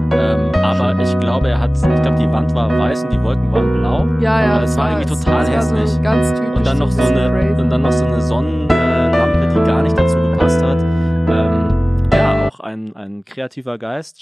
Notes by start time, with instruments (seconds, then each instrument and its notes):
Already playing: fretless electric bass D#2, grand piano D#3 B3 F#4 B4 D#5
0.11 grand piano B3 F#4 B4 C#5
0.54 fretless electric bass F#2, grand piano D#5
0.98 grand piano B3 F#4 D#5
1.41 fretless electric bass C#2
1.83 fretless electric bass D#2, grand piano D#3 B3 F#4 C#5
1.90 grand piano D#5
2.69 grand piano B3 F#4 D#5
3.13 fretless electric bass B1
3.55 grand piano B3 F#4 A#4
3.99 fretless electric bass D#2
4.40 grand piano B3 F#4 D#5
5.26 fretless electric bass D#2, grand piano D#3 B3 F#4 D#5
6.12 grand piano B3 F#4 D#5
6.56 fretless electric bass B1
6.98 grand piano B3 F#4 D#5
7.42 fretless electric bass D#2
7.84 grand piano B3 F#4 D#5
8.69 fretless electric bass E2, grand piano B2 B3 E4 A4 E5
9.13 grand piano D5
9.34 fretless electric bass E2
9.55 grand piano A3 E4 A4 E5
9.98 fretless electric bass E2, grand piano C5
10.33 grand piano C5
10.40 fretless electric bass E2, grand piano B3 E4 A4 B4 E5
11.27 grand piano B3 E4 A4 E5
11.70 fretless electric bass F1
12.12 fretless electric bass G1, grand piano G2 D3 A3 D4 G4 D5 E5